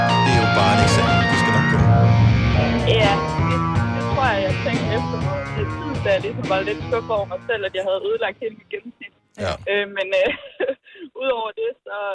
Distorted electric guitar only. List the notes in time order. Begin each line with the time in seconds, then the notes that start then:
Already playing: A#2 F3 A#3
0.32 F3 A#3
0.56 A#2 F3 A#3
0.82 A#2 F3 A#3
1.06 F3 A#3
1.30 A#2 F3 A#3
2.03 F3 A#3
2.27 A#2 F3 A#3
2.52 A#2
2.77 A#2
3.01 D#3
3.39 E3
3.75 A#2
4.12 G#2
4.49 A#2
4.85 E3
5.21 C#3
5.58 D#3
5.94 A#2
6.20 A#2
6.44 D#3
6.80 E3
7.18 A#2
7.53 G#2
7.65 G#2
8.15 A#2
8.27 C#3
8.38 F3
8.75 A#2
9.12 G#3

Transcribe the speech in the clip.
det er jo bare en eksamen, det skal nok gå. Ja, det, tror jeg, jeg tænkte efter noget, noget tid, da jeg ligesom var lidt skuffet over mig selv, at jeg havde ødelagt hele mit gennemsnit. Ja. Øh, men øh, udover det, så,